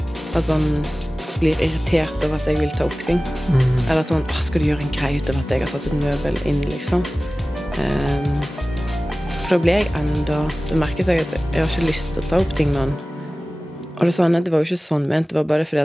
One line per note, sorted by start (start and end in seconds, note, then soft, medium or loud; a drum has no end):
0.00 0.48 D3 medium
0.00 0.49 F3 medium
0.00 0.50 G3 medium
0.00 0.50 A#3 medium
0.07 closed hi-hat soft
0.15 snare loud
0.15 closed hi-hat medium
0.24 snare soft
0.24 closed hi-hat soft
0.32 0.75 A#1 loud
0.32 snare loud
0.32 closed hi-hat medium
0.32 open hi-hat medium
0.48 0.58 D3 medium
0.48 0.58 F3 medium
0.48 0.59 G3 medium
0.48 0.59 A#3 medium
0.48 snare medium
0.48 closed hi-hat medium
0.48 open hi-hat medium
0.59 snare medium
0.67 closed hi-hat medium
0.76 1.17 D#1 loud
0.76 closed hi-hat soft
0.84 snare loud
0.84 closed hi-hat medium
1.01 closed hi-hat medium
1.19 snare medium
1.19 closed hi-hat medium
1.19 open hi-hat medium
1.28 snare loud
1.28 open hi-hat medium
1.35 1.41 D3 medium
1.35 1.43 F3 medium
1.35 1.43 G3 medium
1.35 1.43 A#3 medium
1.35 kick medium
1.35 closed hi-hat medium
1.43 1.85 D3 medium
1.43 1.85 F3 medium
1.43 1.86 G3 medium
1.43 closed hi-hat soft
1.47 1.87 D4 medium
1.53 1.86 A#1 medium
1.53 snare loud
1.53 closed hi-hat medium
1.53 open hi-hat medium
1.62 kick medium
1.62 snare loud
1.62 closed hi-hat soft
1.62 open hi-hat medium
1.70 closed hi-hat medium
1.79 closed hi-hat soft
1.85 1.96 G1 medium
1.85 2.70 F#3 medium
1.85 7.18 F#3 medium
1.85 2.71 A3 medium
1.85 7.18 B3 medium
1.85 2.72 B3 medium
1.85 4.61 A4 medium
1.85 kick loud
1.85 closed hi-hat medium
1.85 crash medium
1.90 2.73 D4 medium
2.03 2.22 C#5 medium
2.03 closed hi-hat medium
2.14 2.55 G1 loud
2.20 2.36 D5 medium
2.20 snare loud
2.20 closed hi-hat medium
2.20 open hi-hat medium
2.38 2.54 D5 medium
2.38 closed hi-hat medium
2.49 closed hi-hat soft
2.55 2.65 D2 loud
2.55 3.09 F#5 medium
2.55 closed hi-hat medium
2.72 3.23 F#3 medium
2.72 3.23 A3 medium
2.72 3.24 B3 medium
2.72 kick loud
2.72 closed hi-hat medium
2.76 3.25 D4 medium
2.82 closed hi-hat soft
2.91 snare loud
2.91 closed hi-hat medium
3.00 snare soft
3.00 closed hi-hat soft
3.07 3.50 D1 loud
3.07 3.73 G5 medium
3.07 closed hi-hat medium
3.24 3.34 F#3 medium
3.24 3.34 A3 medium
3.24 3.35 B3 medium
3.24 3.35 D4 loud
3.24 closed hi-hat medium
3.35 snare medium
3.43 closed hi-hat medium
3.52 3.93 G1 loud
3.60 snare loud
3.60 closed hi-hat medium
3.77 snare medium
3.77 closed hi-hat medium
3.77 open hi-hat medium
3.86 snare medium
3.86 open hi-hat medium
3.90 snare medium
3.90 open hi-hat medium
3.94 closed hi-hat medium
4.10 4.60 F#3 medium
4.10 4.61 A3 medium
4.10 4.62 B3 medium
4.10 kick loud
4.10 closed hi-hat medium
4.14 4.62 D4 medium
4.29 4.62 D2 medium
4.29 snare loud
4.29 closed hi-hat medium
4.29 open hi-hat medium
4.38 kick medium
4.38 closed hi-hat soft
4.46 closed hi-hat medium
4.56 closed hi-hat soft
4.61 4.72 G1 medium
4.61 5.46 F#3 medium
4.61 5.47 A3 medium
4.61 5.48 B3 medium
4.61 7.19 B4 medium
4.61 kick loud
4.61 closed hi-hat medium
4.65 5.49 D4 medium
4.81 closed hi-hat medium
4.90 5.31 G1 loud
4.97 snare medium
4.97 snare loud
4.97 closed hi-hat medium
4.97 open hi-hat medium
5.15 closed hi-hat medium
5.24 closed hi-hat soft
5.32 5.41 D2 loud
5.32 closed hi-hat medium
5.47 5.98 F#3 medium
5.47 5.99 A3 medium
5.47 6.00 B3 medium
5.47 kick loud
5.47 closed hi-hat medium
5.51 6.00 D4 medium
5.58 closed hi-hat soft
5.66 snare loud
5.66 closed hi-hat medium
5.76 snare soft
5.76 closed hi-hat soft
5.84 6.26 D1 loud
5.84 closed hi-hat medium
6.00 6.10 F#3 medium
6.00 6.10 A3 medium
6.00 6.10 B3 medium
6.00 6.11 D4 medium
6.00 closed hi-hat medium
6.10 snare medium
6.19 closed hi-hat medium
6.28 6.69 G1 loud
6.36 snare loud
6.36 closed hi-hat medium
6.52 closed hi-hat medium
6.70 closed hi-hat medium
6.86 6.94 F#3 medium
6.86 6.94 A3 medium
6.86 6.95 B3 medium
6.86 6.95 D4 medium
6.86 kick loud
6.86 snare soft
6.86 closed hi-hat medium
6.96 7.21 F#3 medium
6.96 7.21 A3 medium
6.96 7.21 B3 medium
6.96 7.22 F#4 medium
7.04 snare loud
7.04 closed hi-hat medium
7.14 7.24 D2 medium
7.14 kick medium
7.14 snare soft
7.14 closed hi-hat soft
7.20 7.33 D#1 loud
7.20 12.87 D3 medium
7.20 12.87 F3 medium
7.20 12.87 G4 medium
7.20 7.57 C5 medium
7.20 closed hi-hat medium
7.31 7.38 G1 loud
7.31 closed hi-hat soft
7.37 7.48 D#1 medium
7.37 8.22 D3 medium
7.37 8.23 F3 medium
7.37 8.24 G3 medium
7.37 8.24 A#3 medium
7.37 kick loud
7.37 closed hi-hat medium
7.55 7.72 D5 medium
7.55 closed hi-hat medium
7.66 8.07 D#1 loud
7.72 7.88 D#5 medium
7.72 snare loud
7.72 closed hi-hat medium
7.72 open hi-hat medium
7.89 8.08 D#5 medium
7.89 closed hi-hat medium
8.00 closed hi-hat soft
8.06 8.17 A#1 medium
8.06 8.61 G5 medium
8.06 closed hi-hat medium
8.23 8.74 D3 medium
8.23 8.75 F3 medium
8.23 8.76 G3 medium
8.23 kick loud
8.23 closed hi-hat medium
8.27 8.76 A#3 medium
8.35 closed hi-hat soft
8.42 snare loud
8.42 closed hi-hat medium
8.52 snare soft
8.52 closed hi-hat soft
8.58 9.02 A#1 loud
8.58 8.95 D#5 medium
8.58 closed hi-hat medium
8.76 8.86 D3 medium
8.76 8.86 F3 medium
8.76 8.86 G3 medium
8.76 8.87 A#3 medium
8.76 closed hi-hat medium
8.86 snare medium
8.92 9.11 F5 medium
8.92 closed hi-hat medium
9.04 9.45 D#1 loud
9.10 9.25 G5 loud
9.10 snare loud
9.10 closed hi-hat medium
9.27 9.46 G5 medium
9.27 snare loud
9.27 closed hi-hat medium
9.27 open hi-hat medium
9.38 snare medium
9.38 open hi-hat medium
9.42 9.93 A#5 medium
9.42 snare medium
9.42 open hi-hat medium
9.46 closed hi-hat medium
9.61 10.12 D3 medium
9.61 10.13 F3 medium
9.61 10.13 G3 medium
9.61 kick loud
9.61 closed hi-hat medium
9.65 10.14 A#3 medium
9.80 10.14 A#1 loud
9.80 snare loud
9.80 closed hi-hat medium
9.80 open hi-hat medium
9.90 kick medium
9.90 closed hi-hat soft
9.97 closed hi-hat medium
10.06 closed hi-hat soft
10.13 10.23 D#1 loud
10.13 10.98 D3 medium
10.13 10.99 F3 medium
10.13 11.00 G3 medium
10.13 kick loud
10.13 closed hi-hat medium
10.17 11.00 A#3 medium
10.32 closed hi-hat medium
10.42 10.83 D#1 loud
10.49 snare loud
10.49 closed hi-hat medium
10.49 open hi-hat medium
10.66 closed hi-hat medium
10.76 closed hi-hat soft
10.84 10.92 A#1 loud
10.84 closed hi-hat medium
10.99 11.50 D3 medium
10.99 11.51 F3 medium
10.99 11.51 G3 medium
10.99 kick medium
10.99 closed hi-hat medium
11.03 11.52 A#3 medium
11.10 closed hi-hat soft
11.18 snare loud
11.18 closed hi-hat medium
11.28 snare soft
11.28 closed hi-hat soft
11.36 11.78 A#1 loud
11.36 closed hi-hat medium
11.52 11.62 D3 medium
11.52 11.62 F3 medium
11.52 11.62 G3 medium
11.52 11.63 A#3 loud
11.52 closed hi-hat medium
11.62 snare medium
11.70 snare loud
11.70 closed hi-hat medium
11.70 open hi-hat medium
11.79 12.41 D#1 loud
11.79 snare medium
11.79 closed hi-hat soft
11.79 open hi-hat medium
11.83 snare medium
11.83 open hi-hat medium
11.87 snare loud
11.87 closed hi-hat medium
12.05 closed hi-hat medium
12.22 closed hi-hat medium
12.38 12.58 G1 medium
12.38 12.45 D3 medium
12.38 12.46 F3 medium
12.38 12.46 G3 medium
12.38 12.47 A#3 medium
12.38 kick loud
12.38 snare soft
12.38 closed hi-hat medium
12.46 12.88 D3 medium
12.46 12.89 F3 medium
12.46 12.89 G3 medium
12.46 closed hi-hat soft
12.50 12.90 D4 medium
12.57 12.75 A#1 medium
12.57 snare loud
12.57 closed hi-hat medium
12.66 kick medium
12.66 snare soft
12.66 closed hi-hat soft
12.73 12.89 G1 medium
12.73 closed hi-hat medium
12.83 closed hi-hat soft
12.89 14.45 F#3 medium
12.89 14.45 A3 medium
12.89 14.45 B3 medium
12.89 14.45 F#4 medium
12.89 14.45 A4 medium
12.89 closed hi-hat medium
12.93 14.45 D4 medium
13.08 closed hi-hat medium
13.26 open hi-hat medium
13.43 closed hi-hat medium
13.52 closed hi-hat soft
13.60 closed hi-hat medium
13.78 closed hi-hat medium
13.86 closed hi-hat soft
13.95 closed hi-hat medium
14.04 snare soft
14.11 closed hi-hat medium
14.29 closed hi-hat medium
14.38 snare soft